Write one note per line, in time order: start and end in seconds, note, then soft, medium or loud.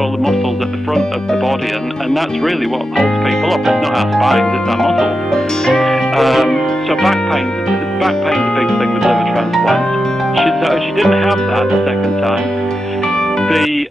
0.00 0.25 G#2 soft
0.00 0.23 F3 soft
0.00 0.28 G#3 soft
0.00 0.25 F4 medium
0.00 0.24 G4 soft
0.00 0.28 C5 medium
0.26 1.57 G2 medium
0.26 1.59 B3 soft
0.26 0.94 G4 medium
0.26 0.91 B4 medium
0.62 1.27 B3 soft
0.95 1.58 G3 soft
0.95 1.58 G4 soft
0.95 1.30 D5 medium
1.28 1.58 B3 soft
1.28 2.61 G4 soft
1.28 2.60 D#5 medium
1.61 4.98 D#3 medium
1.61 2.29 G4 soft
1.96 2.63 C#4 soft
2.29 2.93 A#3 soft
2.29 2.93 G4 soft
2.64 2.94 C#4 soft
2.96 3.96 G#2 medium
2.96 3.30 C4 medium
2.96 4.31 G#4 medium
3.31 3.64 C4 medium
3.31 4.28 C4 medium
3.63 3.98 A#2 medium
3.63 4.39 C4 medium
3.63 4.39 D#4 medium
3.63 4.39 G#4 medium
3.63 4.17 G5 medium
3.68 4.29 C5 medium
3.68 4.29 D#5 medium
3.97 4.29 G#2 medium
4.12 4.31 G#5 medium
4.30 5.61 G2 medium
4.30 5.73 F3 medium
4.30 5.62 F4 medium
4.30 4.78 F5 medium
4.34 5.63 A#4 medium
4.65 5.62 A#3 medium
4.80 4.98 F5 medium
4.98 6.32 D#3 medium
4.98 5.73 G4 medium
4.98 5.33 D#5 medium
5.32 5.49 C4 medium
5.32 5.67 D5 medium
5.49 5.66 D#4 soft
5.65 6.33 C3 medium
5.65 5.99 C4 medium
5.65 6.59 G4 medium
5.65 6.19 C5 medium
5.71 6.35 D#4 medium
5.71 6.35 G4 medium
6.00 6.33 C4 medium
6.00 6.97 C4 medium
6.18 6.34 A#4 medium
6.33 7.00 D#3 medium
6.33 7.07 C4 medium
6.33 7.08 D#4 medium
6.33 6.98 D#4 soft
6.33 7.08 G4 medium
6.33 6.96 C5 medium
6.37 6.98 G4 soft
6.59 7.04 F4 medium
6.68 6.97 D#4 medium
6.99 8.30 G2 medium
6.99 8.33 F3 medium
6.99 8.31 A#4 medium
7.33 8.30 C4 soft
7.66 8.30 G3 medium
7.66 8.41 G4 medium
8.02 8.71 D4 medium
8.32 9.68 A#2 medium
8.32 9.68 F3 medium
8.32 9.67 G#4 medium
8.68 9.68 G#3 medium
8.68 9.00 A#3 medium
9.01 9.64 F3 medium
9.01 9.75 A#3 medium
9.01 9.75 D4 medium
9.01 9.75 G#4 medium
9.01 9.66 D5 medium
9.01 9.66 F5 medium
9.01 9.54 G#5 medium
9.36 9.72 D4 medium
9.53 9.70 A#5 medium
9.67 10.35 C3 medium
9.67 11.01 G3 medium
9.67 11.01 C5 medium
9.67 10.99 D5 medium
9.67 10.68 D#5 medium
9.67 10.18 G5 medium
10.05 11.00 C4 medium
10.20 10.35 G5 medium
10.36 11.03 D#3 medium
10.36 11.09 D#4 medium
10.36 10.71 F5 medium
10.70 10.99 D4 medium
10.70 11.04 D#5 medium
11.02 13.03 G2 medium
11.02 11.34 G3 medium
11.02 11.72 G4 medium
11.02 13.09 B4 medium
11.02 11.73 B4 medium
11.02 11.55 D5 medium
11.35 11.69 G3 medium
11.35 12.37 B3 medium
11.56 11.71 C5 medium
11.70 12.35 G3 medium
11.70 13.65 G3 medium
11.70 12.36 B3 soft
11.70 12.37 D4 medium
11.70 13.02 G4 soft
11.70 12.34 D5 medium
11.74 13.02 B4 soft
12.04 13.65 D4 medium
12.36 13.65 G3 soft
12.36 13.65 B3 medium
12.36 13.02 D4 medium
12.71 13.65 G4 medium
13.03 13.36 F2 soft
13.03 13.65 D4 medium
13.03 13.37 D5 medium
13.37 13.65 G2 medium
13.37 13.65 B4 medium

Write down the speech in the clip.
all the muscles at the front of the body, and, and that's really what holds people up. It's not our spines, it's our muscles. Um, so back pain's back pain's a big thing with liver transplants. She, she didn't have that the second time. the